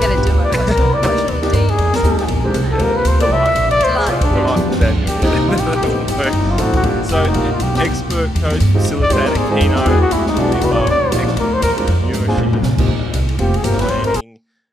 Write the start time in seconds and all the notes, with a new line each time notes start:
Already playing: B4
0.01 B1, kick, hi-hat pedal, ride
0.16 B3 D4 F4 G4, snare
0.26 D2, kick, ride
0.44 D5
0.52 B1 B4, kick, hi-hat pedal, ride
0.68 A#4, ride
0.77 C2, kick, ride
0.94 D5
1.01 D2 A#3 D4 D#4 G4, kick, hi-hat pedal, ride
1.18 ride
1.27 D#2, kick, ride
1.42 A#3 D4 D#4 G4 D5, snare, ride
1.53 G2 A#4, kick, hi-hat pedal, ride
1.69 G#4, ride
1.78 F2, kick, ride
1.93 A#4, snare, ride
2.02 D#2 G#3 A#3 D#4 G4, hi-hat pedal
2.18 snare, ride
2.28 A#1, kick, ride
2.44 G#3 C4 D4 G4
2.54 C2, kick, hi-hat pedal, ride
2.72 A4
2.79 D#2 A#3 C4 F4 G4 A#4, kick, ride
2.96 B4
3.04 D2 C5, kick, hi-hat pedal, ride
3.20 D5, ride
3.29 C2 E5, kick
3.45 ride
3.55 A#1, kick, hi-hat pedal, ride
3.71 D5, ride
3.81 D2 C5, kick, ride
3.98 G#4
4.06 C2 F4, kick, hi-hat pedal, ride
4.21 D4, kick, ride
4.30 G2 B3 D4 F4 G4
4.46 snare
4.55 F2 B3 D4 F4 G4, hi-hat pedal, mid tom
4.71 snare
4.81 G2, kick, snare, crash
4.97 kick
5.07 D#2 G4, kick, hi-hat pedal, ride
5.22 A#3 C4 D4 D#4 G4, kick, crash
5.32 C2
5.49 F4
5.57 A#1 G4, kick, hi-hat pedal, ride
5.73 G4, ride
5.82 A1 A3 B3 C4 D#4 G4, kick, ride
6.08 G1 G4, kick, hi-hat pedal, ride
6.17 snare
6.24 D#4, snare, ride
6.33 F#1, kick, ride
6.51 F4
6.58 A1 A3 C4 D4 E4 F#4 A4, kick, hi-hat pedal, ride
6.73 F#4, kick, ride
6.83 G1 G3 A#3 D4 F4 G4, kick, ride
7.09 F1, kick, hi-hat pedal, ride
7.13 G4
7.25 D#4, ride
7.34 A#1 G3 A#3 D4 F4 A#4, kick, ride
7.53 F4
7.59 B1 G4, kick, hi-hat pedal, ride
7.75 G4, snare, ride
7.85 C2, kick, ride
8.00 muted upright bass stroke
8.10 D2, kick, hi-hat pedal, ride
8.35 E2, kick, ride
8.43 snare
8.50 snare, ride
8.60 G2, kick, hi-hat pedal, ride
8.74 G#3 C4 D#4 F4 G4
8.85 F2, kick, ride
9.00 D5, kick
9.09 D#2 G#3 C4 D#4 F4 G4 C5, kick, hi-hat pedal, ride
9.25 A#4, snare
9.35 G#2 G#4, kick, ride
9.50 G#3 C4 D#4 F4 G#4
9.60 F2 D#4, kick, hi-hat pedal, ride
9.76 G4, snare
9.85 E2 G#3 B3 D4 E4 F#4 G#4, kick, ride
10.02 F#4
10.11 D2 E4, kick, hi-hat pedal, ride
10.26 D#4, snare
10.36 B1 G#3 B3 D4 E4 F#4, kick, ride
10.52 F#4, ride
10.61 C#2 G#3 B3 D4 E4 F#4 B4, kick, hi-hat pedal, ride
10.69 B1 D5
10.78 G#1 C#5
10.87 D#2, kick, ride
10.91 D5
11.11 A#1 G3 A#3 D4 D#4 F4, kick, hi-hat pedal, ride
11.27 snare
11.37 D2 A#4, kick, ride
11.53 C5
11.62 D#2 A#4, kick, hi-hat pedal, ride
11.76 G#3 C4 D4 F4 A#4, ride
11.87 F2, kick, ride
12.12 G#2, hi-hat pedal, high tom
12.28 A#3 C4 D4 F4 G#4
12.37 A#2, high tom
12.53 floor tom
12.62 C3, snare, hi-hat pedal
12.78 A#3 C4 D#4 F4 G4, kick, crash
12.88 D#2, kick
13.13 C2, kick, hi-hat pedal, ride
13.29 ride
13.38 F1 A#3 C4 F4 G4, kick, ride
13.54 G#4, ride
13.63 G1 A#3 C4 F4 G4 A#4, kick, hi-hat pedal, ride
13.72 snare
13.79 B4, snare, ride
13.88 G#1 C5, kick, ride
14.04 A#4, ride
14.14 A#1 G#4, kick, hi-hat pedal, ride